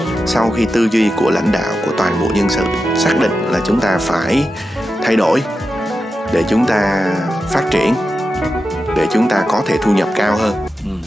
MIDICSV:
0, 0, Header, 1, 6, 480
1, 0, Start_track
1, 0, Tempo, 465839
1, 42, Time_signature, 2, 2, 24, 8
1, 3402, Tempo, 486618
1, 4842, Tempo, 459418
1, 11025, End_track
2, 0, Start_track
2, 0, Title_t, "Flute"
2, 0, Program_c, 0, 73
2, 41, Note_on_c, 0, 78, 56
2, 153, Note_on_c, 0, 75, 47
2, 169, Note_off_c, 0, 78, 0
2, 283, Note_on_c, 0, 78, 47
2, 298, Note_off_c, 0, 75, 0
2, 400, Note_on_c, 0, 75, 42
2, 415, Note_off_c, 0, 78, 0
2, 523, Note_off_c, 0, 75, 0
2, 530, Note_on_c, 0, 78, 43
2, 670, Note_on_c, 0, 75, 39
2, 685, Note_off_c, 0, 78, 0
2, 787, Note_on_c, 0, 78, 44
2, 803, Note_off_c, 0, 75, 0
2, 920, Note_on_c, 0, 75, 42
2, 935, Note_off_c, 0, 78, 0
2, 1029, Note_off_c, 0, 75, 0
2, 1035, Note_on_c, 0, 80, 57
2, 1477, Note_off_c, 0, 80, 0
2, 1501, Note_on_c, 0, 80, 57
2, 1971, Note_off_c, 0, 80, 0
2, 1981, Note_on_c, 0, 81, 64
2, 2450, Note_on_c, 0, 78, 65
2, 2465, Note_off_c, 0, 81, 0
2, 2925, Note_on_c, 0, 80, 67
2, 2941, Note_off_c, 0, 78, 0
2, 3392, Note_off_c, 0, 80, 0
2, 3398, Note_on_c, 0, 81, 63
2, 3864, Note_off_c, 0, 81, 0
2, 3870, Note_on_c, 0, 80, 48
2, 4140, Note_off_c, 0, 80, 0
2, 4361, Note_on_c, 0, 80, 53
2, 4594, Note_on_c, 0, 81, 53
2, 4609, Note_off_c, 0, 80, 0
2, 4836, Note_off_c, 0, 81, 0
2, 4844, Note_on_c, 0, 81, 43
2, 4957, Note_on_c, 0, 76, 43
2, 4973, Note_off_c, 0, 81, 0
2, 5081, Note_on_c, 0, 81, 39
2, 5097, Note_off_c, 0, 76, 0
2, 5198, Note_on_c, 0, 76, 37
2, 5213, Note_off_c, 0, 81, 0
2, 5317, Note_off_c, 0, 76, 0
2, 5324, Note_on_c, 0, 71, 42
2, 5457, Note_on_c, 0, 74, 39
2, 5473, Note_off_c, 0, 71, 0
2, 5563, Note_on_c, 0, 71, 41
2, 5579, Note_off_c, 0, 74, 0
2, 5671, Note_on_c, 0, 74, 38
2, 5687, Note_off_c, 0, 71, 0
2, 5795, Note_off_c, 0, 74, 0
2, 5802, Note_on_c, 0, 81, 42
2, 5922, Note_on_c, 0, 76, 39
2, 5938, Note_off_c, 0, 81, 0
2, 6044, Note_on_c, 0, 81, 41
2, 6060, Note_off_c, 0, 76, 0
2, 6167, Note_on_c, 0, 76, 39
2, 6182, Note_off_c, 0, 81, 0
2, 6263, Note_off_c, 0, 76, 0
2, 6270, Note_on_c, 0, 81, 42
2, 6390, Note_on_c, 0, 76, 41
2, 6406, Note_off_c, 0, 81, 0
2, 6518, Note_on_c, 0, 81, 44
2, 6533, Note_off_c, 0, 76, 0
2, 6636, Note_on_c, 0, 76, 39
2, 6652, Note_off_c, 0, 81, 0
2, 6756, Note_off_c, 0, 76, 0
2, 6762, Note_on_c, 0, 81, 47
2, 6871, Note_on_c, 0, 78, 41
2, 6887, Note_off_c, 0, 81, 0
2, 6992, Note_on_c, 0, 81, 43
2, 7007, Note_off_c, 0, 78, 0
2, 7114, Note_on_c, 0, 78, 43
2, 7130, Note_off_c, 0, 81, 0
2, 7233, Note_off_c, 0, 78, 0
2, 7239, Note_on_c, 0, 79, 48
2, 7378, Note_on_c, 0, 76, 43
2, 7394, Note_off_c, 0, 79, 0
2, 7484, Note_on_c, 0, 79, 46
2, 7500, Note_off_c, 0, 76, 0
2, 7599, Note_on_c, 0, 76, 44
2, 7614, Note_off_c, 0, 79, 0
2, 7705, Note_off_c, 0, 76, 0
2, 7711, Note_on_c, 0, 81, 48
2, 7829, Note_on_c, 0, 78, 44
2, 7845, Note_off_c, 0, 81, 0
2, 7951, Note_on_c, 0, 81, 47
2, 7966, Note_off_c, 0, 78, 0
2, 8053, Note_on_c, 0, 78, 48
2, 8068, Note_off_c, 0, 81, 0
2, 8172, Note_off_c, 0, 78, 0
2, 8179, Note_on_c, 0, 81, 50
2, 8301, Note_on_c, 0, 78, 50
2, 8316, Note_off_c, 0, 81, 0
2, 8422, Note_on_c, 0, 81, 53
2, 8437, Note_off_c, 0, 78, 0
2, 8534, Note_on_c, 0, 78, 50
2, 8549, Note_off_c, 0, 81, 0
2, 8649, Note_off_c, 0, 78, 0
2, 8655, Note_on_c, 0, 71, 65
2, 8710, Note_off_c, 0, 71, 0
2, 8756, Note_on_c, 0, 78, 44
2, 8815, Note_off_c, 0, 78, 0
2, 9022, Note_on_c, 0, 78, 47
2, 9076, Note_off_c, 0, 78, 0
2, 9148, Note_on_c, 0, 68, 66
2, 9201, Note_off_c, 0, 68, 0
2, 9275, Note_on_c, 0, 76, 55
2, 9326, Note_off_c, 0, 76, 0
2, 9375, Note_on_c, 0, 71, 55
2, 9431, Note_off_c, 0, 71, 0
2, 9495, Note_on_c, 0, 76, 53
2, 9551, Note_off_c, 0, 76, 0
2, 9622, Note_on_c, 0, 69, 63
2, 9677, Note_off_c, 0, 69, 0
2, 9741, Note_on_c, 0, 76, 48
2, 9796, Note_off_c, 0, 76, 0
2, 9980, Note_on_c, 0, 76, 53
2, 10036, Note_off_c, 0, 76, 0
2, 10112, Note_on_c, 0, 69, 71
2, 10166, Note_off_c, 0, 69, 0
2, 10230, Note_on_c, 0, 78, 50
2, 10285, Note_off_c, 0, 78, 0
2, 10356, Note_on_c, 0, 73, 50
2, 10409, Note_off_c, 0, 73, 0
2, 10485, Note_on_c, 0, 78, 59
2, 10537, Note_off_c, 0, 78, 0
2, 10583, Note_on_c, 0, 69, 59
2, 10640, Note_off_c, 0, 69, 0
2, 10703, Note_on_c, 0, 78, 41
2, 10761, Note_off_c, 0, 78, 0
2, 10960, Note_on_c, 0, 78, 45
2, 11016, Note_off_c, 0, 78, 0
2, 11025, End_track
3, 0, Start_track
3, 0, Title_t, "Oboe"
3, 0, Program_c, 1, 68
3, 39, Note_on_c, 1, 75, 57
3, 156, Note_on_c, 1, 71, 45
3, 171, Note_off_c, 1, 75, 0
3, 285, Note_on_c, 1, 75, 50
3, 300, Note_off_c, 1, 71, 0
3, 397, Note_on_c, 1, 71, 39
3, 412, Note_off_c, 1, 75, 0
3, 503, Note_off_c, 1, 71, 0
3, 509, Note_on_c, 1, 75, 41
3, 653, Note_on_c, 1, 71, 41
3, 669, Note_off_c, 1, 75, 0
3, 776, Note_on_c, 1, 75, 42
3, 792, Note_off_c, 1, 71, 0
3, 896, Note_on_c, 1, 71, 42
3, 912, Note_off_c, 1, 75, 0
3, 1021, Note_off_c, 1, 71, 0
3, 1027, Note_on_c, 1, 71, 60
3, 1473, Note_off_c, 1, 71, 0
3, 1505, Note_on_c, 1, 71, 57
3, 1977, Note_on_c, 1, 73, 65
3, 1993, Note_off_c, 1, 71, 0
3, 2452, Note_off_c, 1, 73, 0
3, 2458, Note_on_c, 1, 71, 65
3, 2916, Note_off_c, 1, 71, 0
3, 2928, Note_on_c, 1, 71, 75
3, 3415, Note_on_c, 1, 75, 65
3, 3430, Note_off_c, 1, 71, 0
3, 3879, Note_on_c, 1, 76, 55
3, 3894, Note_off_c, 1, 75, 0
3, 4606, Note_off_c, 1, 76, 0
3, 4840, Note_on_c, 1, 73, 46
3, 4961, Note_on_c, 1, 69, 40
3, 4977, Note_off_c, 1, 73, 0
3, 5079, Note_on_c, 1, 73, 41
3, 5095, Note_off_c, 1, 69, 0
3, 5183, Note_on_c, 1, 69, 38
3, 5198, Note_off_c, 1, 73, 0
3, 5313, Note_off_c, 1, 69, 0
3, 5319, Note_on_c, 1, 71, 40
3, 5443, Note_on_c, 1, 68, 39
3, 5459, Note_off_c, 1, 71, 0
3, 5559, Note_on_c, 1, 71, 39
3, 5575, Note_off_c, 1, 68, 0
3, 5687, Note_on_c, 1, 68, 40
3, 5703, Note_off_c, 1, 71, 0
3, 5806, Note_off_c, 1, 68, 0
3, 5815, Note_on_c, 1, 73, 46
3, 5912, Note_on_c, 1, 69, 40
3, 5928, Note_off_c, 1, 73, 0
3, 6037, Note_on_c, 1, 73, 42
3, 6052, Note_off_c, 1, 69, 0
3, 6158, Note_on_c, 1, 69, 40
3, 6174, Note_off_c, 1, 73, 0
3, 6276, Note_off_c, 1, 69, 0
3, 6282, Note_on_c, 1, 73, 42
3, 6410, Note_on_c, 1, 69, 39
3, 6426, Note_off_c, 1, 73, 0
3, 6512, Note_on_c, 1, 73, 42
3, 6528, Note_off_c, 1, 69, 0
3, 6638, Note_on_c, 1, 69, 41
3, 6653, Note_off_c, 1, 73, 0
3, 6751, Note_off_c, 1, 69, 0
3, 6758, Note_on_c, 1, 74, 50
3, 6892, Note_on_c, 1, 69, 43
3, 6908, Note_off_c, 1, 74, 0
3, 7003, Note_on_c, 1, 74, 44
3, 7018, Note_off_c, 1, 69, 0
3, 7131, Note_on_c, 1, 69, 41
3, 7147, Note_off_c, 1, 74, 0
3, 7237, Note_off_c, 1, 69, 0
3, 7243, Note_on_c, 1, 73, 42
3, 7361, Note_on_c, 1, 76, 44
3, 7377, Note_off_c, 1, 73, 0
3, 7479, Note_on_c, 1, 73, 47
3, 7495, Note_off_c, 1, 76, 0
3, 7604, Note_on_c, 1, 76, 43
3, 7619, Note_off_c, 1, 73, 0
3, 7719, Note_off_c, 1, 76, 0
3, 7730, Note_on_c, 1, 74, 54
3, 7855, Note_on_c, 1, 69, 47
3, 7871, Note_off_c, 1, 74, 0
3, 7968, Note_on_c, 1, 74, 47
3, 7983, Note_off_c, 1, 69, 0
3, 8076, Note_on_c, 1, 69, 43
3, 8091, Note_off_c, 1, 74, 0
3, 8179, Note_off_c, 1, 69, 0
3, 8185, Note_on_c, 1, 74, 47
3, 8315, Note_on_c, 1, 69, 50
3, 8330, Note_off_c, 1, 74, 0
3, 8435, Note_on_c, 1, 74, 50
3, 8451, Note_off_c, 1, 69, 0
3, 8546, Note_on_c, 1, 69, 47
3, 8562, Note_off_c, 1, 74, 0
3, 8653, Note_off_c, 1, 69, 0
3, 8659, Note_on_c, 1, 66, 75
3, 8713, Note_off_c, 1, 66, 0
3, 8782, Note_on_c, 1, 71, 47
3, 8835, Note_off_c, 1, 71, 0
3, 9009, Note_on_c, 1, 71, 51
3, 9066, Note_off_c, 1, 71, 0
3, 9146, Note_on_c, 1, 64, 68
3, 9199, Note_off_c, 1, 64, 0
3, 9260, Note_on_c, 1, 71, 60
3, 9314, Note_off_c, 1, 71, 0
3, 9375, Note_on_c, 1, 68, 51
3, 9430, Note_off_c, 1, 68, 0
3, 9493, Note_on_c, 1, 71, 52
3, 9549, Note_off_c, 1, 71, 0
3, 9634, Note_on_c, 1, 64, 70
3, 9685, Note_off_c, 1, 64, 0
3, 9759, Note_on_c, 1, 73, 49
3, 9810, Note_off_c, 1, 73, 0
3, 10006, Note_on_c, 1, 73, 47
3, 10056, Note_off_c, 1, 73, 0
3, 10121, Note_on_c, 1, 66, 59
3, 10173, Note_off_c, 1, 66, 0
3, 10258, Note_on_c, 1, 73, 49
3, 10306, Note_off_c, 1, 73, 0
3, 10370, Note_on_c, 1, 69, 47
3, 10421, Note_off_c, 1, 69, 0
3, 10500, Note_on_c, 1, 73, 54
3, 10548, Note_off_c, 1, 73, 0
3, 10623, Note_on_c, 1, 66, 76
3, 10672, Note_off_c, 1, 66, 0
3, 10745, Note_on_c, 1, 73, 47
3, 10794, Note_off_c, 1, 73, 0
3, 11025, End_track
4, 0, Start_track
4, 0, Title_t, "Bassoon"
4, 0, Program_c, 2, 70
4, 35, Note_on_c, 2, 47, 67
4, 775, Note_off_c, 2, 47, 0
4, 1028, Note_on_c, 2, 40, 62
4, 1511, Note_on_c, 2, 44, 57
4, 1527, Note_off_c, 2, 40, 0
4, 1993, Note_on_c, 2, 45, 66
4, 2009, Note_off_c, 2, 44, 0
4, 2452, Note_off_c, 2, 45, 0
4, 2458, Note_on_c, 2, 47, 69
4, 2916, Note_off_c, 2, 47, 0
4, 2923, Note_on_c, 2, 40, 84
4, 3406, Note_on_c, 2, 47, 72
4, 3421, Note_off_c, 2, 40, 0
4, 3876, Note_on_c, 2, 40, 61
4, 3891, Note_off_c, 2, 47, 0
4, 4605, Note_off_c, 2, 40, 0
4, 4838, Note_on_c, 2, 61, 70
4, 4894, Note_off_c, 2, 61, 0
4, 4972, Note_on_c, 2, 64, 57
4, 5025, Note_off_c, 2, 64, 0
4, 5078, Note_on_c, 2, 66, 68
4, 5188, Note_off_c, 2, 66, 0
4, 5327, Note_on_c, 2, 64, 68
4, 5435, Note_off_c, 2, 64, 0
4, 5558, Note_on_c, 2, 62, 56
4, 5667, Note_off_c, 2, 62, 0
4, 5797, Note_on_c, 2, 61, 67
4, 6023, Note_off_c, 2, 61, 0
4, 6029, Note_on_c, 2, 59, 66
4, 6140, Note_off_c, 2, 59, 0
4, 6265, Note_on_c, 2, 61, 64
4, 6744, Note_off_c, 2, 61, 0
4, 6749, Note_on_c, 2, 66, 77
4, 6874, Note_off_c, 2, 66, 0
4, 6890, Note_on_c, 2, 69, 67
4, 6943, Note_off_c, 2, 69, 0
4, 6999, Note_on_c, 2, 71, 77
4, 7108, Note_off_c, 2, 71, 0
4, 7245, Note_on_c, 2, 69, 74
4, 7352, Note_off_c, 2, 69, 0
4, 7474, Note_on_c, 2, 67, 69
4, 7582, Note_off_c, 2, 67, 0
4, 7708, Note_on_c, 2, 66, 88
4, 7942, Note_off_c, 2, 66, 0
4, 7946, Note_on_c, 2, 64, 80
4, 8167, Note_off_c, 2, 64, 0
4, 8173, Note_on_c, 2, 66, 78
4, 8645, Note_off_c, 2, 66, 0
4, 8661, Note_on_c, 2, 63, 88
4, 8715, Note_off_c, 2, 63, 0
4, 8792, Note_on_c, 2, 66, 73
4, 8843, Note_off_c, 2, 66, 0
4, 8901, Note_on_c, 2, 69, 88
4, 9144, Note_on_c, 2, 68, 87
4, 9160, Note_off_c, 2, 69, 0
4, 9381, Note_on_c, 2, 66, 84
4, 9397, Note_off_c, 2, 68, 0
4, 9623, Note_on_c, 2, 64, 94
4, 9639, Note_off_c, 2, 66, 0
4, 9744, Note_off_c, 2, 64, 0
4, 9756, Note_on_c, 2, 68, 80
4, 9870, Note_on_c, 2, 69, 78
4, 9886, Note_off_c, 2, 68, 0
4, 10102, Note_on_c, 2, 68, 86
4, 10117, Note_off_c, 2, 69, 0
4, 10353, Note_on_c, 2, 66, 77
4, 10369, Note_off_c, 2, 68, 0
4, 10593, Note_off_c, 2, 66, 0
4, 10600, Note_on_c, 2, 61, 85
4, 10654, Note_off_c, 2, 61, 0
4, 10727, Note_on_c, 2, 64, 70
4, 10840, Note_on_c, 2, 66, 66
4, 10855, Note_off_c, 2, 64, 0
4, 11025, Note_off_c, 2, 66, 0
4, 11025, End_track
5, 0, Start_track
5, 0, Title_t, "Clarinet"
5, 0, Program_c, 3, 71
5, 30, Note_on_c, 3, 63, 76
5, 758, Note_off_c, 3, 63, 0
5, 1012, Note_on_c, 3, 64, 77
5, 1353, Note_off_c, 3, 64, 0
5, 1386, Note_on_c, 3, 66, 74
5, 1440, Note_off_c, 3, 66, 0
5, 1498, Note_on_c, 3, 68, 76
5, 1868, Note_on_c, 3, 69, 82
5, 1884, Note_off_c, 3, 68, 0
5, 1975, Note_on_c, 3, 66, 97
5, 1991, Note_off_c, 3, 69, 0
5, 2224, Note_on_c, 3, 64, 77
5, 2239, Note_off_c, 3, 66, 0
5, 2458, Note_on_c, 3, 63, 87
5, 2474, Note_off_c, 3, 64, 0
5, 2686, Note_on_c, 3, 66, 101
5, 2701, Note_off_c, 3, 63, 0
5, 2917, Note_off_c, 3, 66, 0
5, 2923, Note_on_c, 3, 64, 98
5, 3293, Note_on_c, 3, 66, 82
5, 3309, Note_off_c, 3, 64, 0
5, 3393, Note_off_c, 3, 66, 0
5, 3399, Note_on_c, 3, 68, 88
5, 3506, Note_off_c, 3, 68, 0
5, 3631, Note_on_c, 3, 66, 76
5, 3870, Note_on_c, 3, 64, 69
5, 3885, Note_off_c, 3, 66, 0
5, 4602, Note_off_c, 3, 64, 0
5, 4836, Note_on_c, 3, 61, 46
5, 4952, Note_on_c, 3, 57, 39
5, 4968, Note_off_c, 3, 61, 0
5, 5076, Note_on_c, 3, 61, 40
5, 5092, Note_off_c, 3, 57, 0
5, 5211, Note_on_c, 3, 57, 39
5, 5227, Note_off_c, 3, 61, 0
5, 5327, Note_off_c, 3, 57, 0
5, 5333, Note_on_c, 3, 59, 38
5, 5459, Note_on_c, 3, 56, 40
5, 5475, Note_off_c, 3, 59, 0
5, 5593, Note_on_c, 3, 59, 37
5, 5609, Note_off_c, 3, 56, 0
5, 5702, Note_on_c, 3, 56, 38
5, 5718, Note_off_c, 3, 59, 0
5, 5810, Note_off_c, 3, 56, 0
5, 5816, Note_on_c, 3, 61, 47
5, 5942, Note_on_c, 3, 57, 41
5, 5957, Note_off_c, 3, 61, 0
5, 6056, Note_on_c, 3, 61, 42
5, 6071, Note_off_c, 3, 57, 0
5, 6179, Note_on_c, 3, 57, 40
5, 6194, Note_off_c, 3, 61, 0
5, 6283, Note_off_c, 3, 57, 0
5, 6289, Note_on_c, 3, 61, 40
5, 6400, Note_on_c, 3, 57, 39
5, 6416, Note_off_c, 3, 61, 0
5, 6516, Note_on_c, 3, 61, 42
5, 6532, Note_off_c, 3, 57, 0
5, 6630, Note_on_c, 3, 57, 41
5, 6646, Note_off_c, 3, 61, 0
5, 6751, Note_off_c, 3, 57, 0
5, 6757, Note_on_c, 3, 54, 49
5, 6877, Note_on_c, 3, 57, 44
5, 6893, Note_off_c, 3, 54, 0
5, 7007, Note_on_c, 3, 54, 45
5, 7023, Note_off_c, 3, 57, 0
5, 7129, Note_on_c, 3, 57, 44
5, 7144, Note_off_c, 3, 54, 0
5, 7228, Note_off_c, 3, 57, 0
5, 7235, Note_on_c, 3, 52, 42
5, 7359, Note_on_c, 3, 55, 46
5, 7375, Note_off_c, 3, 52, 0
5, 7467, Note_on_c, 3, 52, 45
5, 7483, Note_off_c, 3, 55, 0
5, 7595, Note_on_c, 3, 55, 45
5, 7611, Note_off_c, 3, 52, 0
5, 7705, Note_off_c, 3, 55, 0
5, 7712, Note_on_c, 3, 54, 53
5, 7820, Note_on_c, 3, 57, 47
5, 7835, Note_off_c, 3, 54, 0
5, 7942, Note_on_c, 3, 54, 43
5, 7958, Note_off_c, 3, 57, 0
5, 8047, Note_on_c, 3, 57, 48
5, 8062, Note_off_c, 3, 54, 0
5, 8165, Note_off_c, 3, 57, 0
5, 8171, Note_on_c, 3, 54, 46
5, 8300, Note_on_c, 3, 57, 46
5, 8315, Note_off_c, 3, 54, 0
5, 8416, Note_on_c, 3, 54, 52
5, 8431, Note_off_c, 3, 57, 0
5, 8540, Note_on_c, 3, 57, 47
5, 8555, Note_off_c, 3, 54, 0
5, 8660, Note_off_c, 3, 57, 0
5, 8666, Note_on_c, 3, 59, 71
5, 8718, Note_off_c, 3, 59, 0
5, 8789, Note_on_c, 3, 59, 49
5, 8841, Note_off_c, 3, 59, 0
5, 9033, Note_on_c, 3, 59, 49
5, 9084, Note_off_c, 3, 59, 0
5, 9148, Note_on_c, 3, 59, 61
5, 9201, Note_off_c, 3, 59, 0
5, 9273, Note_on_c, 3, 59, 51
5, 9324, Note_off_c, 3, 59, 0
5, 9400, Note_on_c, 3, 59, 53
5, 9450, Note_off_c, 3, 59, 0
5, 9525, Note_on_c, 3, 59, 57
5, 9574, Note_off_c, 3, 59, 0
5, 9638, Note_on_c, 3, 57, 72
5, 9689, Note_off_c, 3, 57, 0
5, 9768, Note_on_c, 3, 57, 46
5, 9817, Note_off_c, 3, 57, 0
5, 9997, Note_on_c, 3, 57, 46
5, 10050, Note_off_c, 3, 57, 0
5, 10123, Note_on_c, 3, 57, 63
5, 10174, Note_off_c, 3, 57, 0
5, 10249, Note_on_c, 3, 57, 50
5, 10299, Note_off_c, 3, 57, 0
5, 10377, Note_on_c, 3, 57, 54
5, 10426, Note_off_c, 3, 57, 0
5, 10485, Note_on_c, 3, 57, 57
5, 10537, Note_off_c, 3, 57, 0
5, 10609, Note_on_c, 3, 61, 70
5, 10661, Note_off_c, 3, 61, 0
5, 10737, Note_on_c, 3, 61, 40
5, 10787, Note_off_c, 3, 61, 0
5, 10978, Note_on_c, 3, 61, 43
5, 11025, Note_off_c, 3, 61, 0
5, 11025, End_track
6, 0, Start_track
6, 0, Title_t, "French horn"
6, 0, Program_c, 4, 60
6, 44, Note_on_c, 4, 54, 63
6, 779, Note_off_c, 4, 54, 0
6, 1504, Note_on_c, 4, 56, 60
6, 1994, Note_on_c, 4, 57, 72
6, 2010, Note_off_c, 4, 56, 0
6, 2460, Note_off_c, 4, 57, 0
6, 2470, Note_on_c, 4, 54, 70
6, 2922, Note_off_c, 4, 54, 0
6, 2926, Note_on_c, 4, 56, 76
6, 3402, Note_on_c, 4, 54, 65
6, 3416, Note_off_c, 4, 56, 0
6, 3873, Note_off_c, 4, 54, 0
6, 3878, Note_on_c, 4, 56, 53
6, 4591, Note_off_c, 4, 56, 0
6, 4834, Note_on_c, 4, 57, 56
6, 5267, Note_off_c, 4, 57, 0
6, 5336, Note_on_c, 4, 47, 48
6, 5754, Note_off_c, 4, 47, 0
6, 5804, Note_on_c, 4, 57, 56
6, 6226, Note_off_c, 4, 57, 0
6, 6293, Note_on_c, 4, 57, 53
6, 6712, Note_off_c, 4, 57, 0
6, 6764, Note_on_c, 4, 50, 59
6, 7188, Note_off_c, 4, 50, 0
6, 7254, Note_on_c, 4, 52, 58
6, 7666, Note_off_c, 4, 52, 0
6, 7718, Note_on_c, 4, 50, 65
6, 8131, Note_off_c, 4, 50, 0
6, 8184, Note_on_c, 4, 50, 63
6, 8604, Note_off_c, 4, 50, 0
6, 8659, Note_on_c, 4, 51, 69
6, 8713, Note_off_c, 4, 51, 0
6, 8784, Note_on_c, 4, 51, 50
6, 8837, Note_off_c, 4, 51, 0
6, 9031, Note_on_c, 4, 51, 51
6, 9082, Note_off_c, 4, 51, 0
6, 9147, Note_on_c, 4, 52, 68
6, 9200, Note_off_c, 4, 52, 0
6, 9268, Note_on_c, 4, 52, 55
6, 9320, Note_off_c, 4, 52, 0
6, 9386, Note_on_c, 4, 52, 53
6, 9439, Note_off_c, 4, 52, 0
6, 9506, Note_on_c, 4, 52, 54
6, 9559, Note_off_c, 4, 52, 0
6, 9636, Note_on_c, 4, 57, 68
6, 9687, Note_off_c, 4, 57, 0
6, 9745, Note_on_c, 4, 57, 52
6, 9799, Note_off_c, 4, 57, 0
6, 10000, Note_on_c, 4, 57, 50
6, 10051, Note_off_c, 4, 57, 0
6, 10118, Note_on_c, 4, 54, 67
6, 10171, Note_off_c, 4, 54, 0
6, 10241, Note_on_c, 4, 54, 53
6, 10293, Note_off_c, 4, 54, 0
6, 10369, Note_on_c, 4, 54, 49
6, 10419, Note_off_c, 4, 54, 0
6, 10491, Note_on_c, 4, 54, 53
6, 10542, Note_off_c, 4, 54, 0
6, 10613, Note_on_c, 4, 57, 69
6, 10664, Note_off_c, 4, 57, 0
6, 10718, Note_on_c, 4, 57, 47
6, 10773, Note_off_c, 4, 57, 0
6, 10969, Note_on_c, 4, 57, 42
6, 11023, Note_off_c, 4, 57, 0
6, 11025, End_track
0, 0, End_of_file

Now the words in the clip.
sau khi tư duy của lãnh đạo của toàn bộ nhân sự xác định là chúng ta phải thay đổi để chúng ta phát triển để chúng ta có thể thu nhập cao hơn.